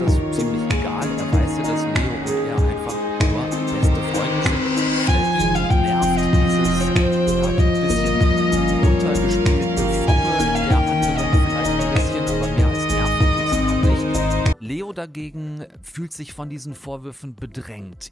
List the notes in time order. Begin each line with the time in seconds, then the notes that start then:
Already playing: C#4 F4 A#4 C#5, riser
0.07 D#3, kick, shaker
0.30 G#4
0.38 A#3, shaker
0.69 G#3, finger snap, kick, shaker
0.80 D#4
1.01 C#4, shaker
1.18 shaker
1.33 D#3, kick, shaker
1.64 D#4, shaker
1.95 C#4, finger snap, kick, shaker
2.26 D#1 G#4, shaker
2.58 G#3, kick, shaker
2.87 G#1 G#3 C5, shaker
3.20 D#3, finger snap, kick, shaker
3.43 G4
3.52 C4, shaker
3.68 shaker
3.83 D#3, kick, reverse cymbal, shaker
4.14 D#3, shaker
4.45 C4, finger snap, kick, shaker
4.76 D#3, shaker
5.08 F3 G#5, kick, shaker
5.24 shaker
5.39 F1 G#3, shaker
5.43 G#4
5.55 F5, shaker
5.67 F3 C4 G5, kick
5.71 shaker
5.87 shaker
6.01 F1 C4, shaker
6.18 D#5 G5, shaker
6.33 F3, kick, shaker
6.49 shaker
6.64 F1 F4, shaker
6.80 C#5, shaker
6.95 F3 C5, finger snap, kick, shaker
7.12 shaker
7.27 F1 G4, shaker
7.43 C#5, shaker
7.58 F3 G3 D#5, kick, shaker
7.75 shaker
7.87 G1 A#3 A#4, shaker
8.06 shaker
8.10 C#4
8.20 F3, kick, shaker
8.37 shaker
8.48 C#4 F5
8.52 G1, shaker
8.68 shaker
8.83 F3 C#5, kick, shaker
9.00 shaker
9.15 G1 F4, shaker
9.31 shaker
9.46 F3, finger snap, kick, shaker
9.62 shaker
9.77 G1 G4, shaker
9.93 shaker
10.08 D#3 G#5, kick, shaker
10.25 shaker
10.39 D#1 A#3, shaker
10.55 F5, shaker
10.70 D#3 G5, kick, shaker
10.87 shaker
11.02 D#1 C#4, shaker
11.09 D#5
11.17 G#4 D#5, shaker
11.33 D#3, kick, shaker
11.50 shaker
11.65 D#1 D#4, shaker
11.79 C#5, shaker
11.95 D#3 C5, finger snap, kick, shaker
12.12 shaker
12.27 D#1 G#4, shaker
12.43 C#5, shaker
12.57 D#3 G#3 D#5, kick, shaker
12.75 shaker
12.79 D#4
12.89 G#1 G#3, shaker
13.06 shaker
13.21 D#3, kick, shaker
13.37 shaker
13.52 G#1 C4, shaker
13.68 C5, shaker
13.83 D#3 C5, kick, shaker
13.89 A#4
13.98 C5, shaker
14.14 G#1 D#4, shaker
14.31 shaker
14.46 D#3, finger snap, kick, shaker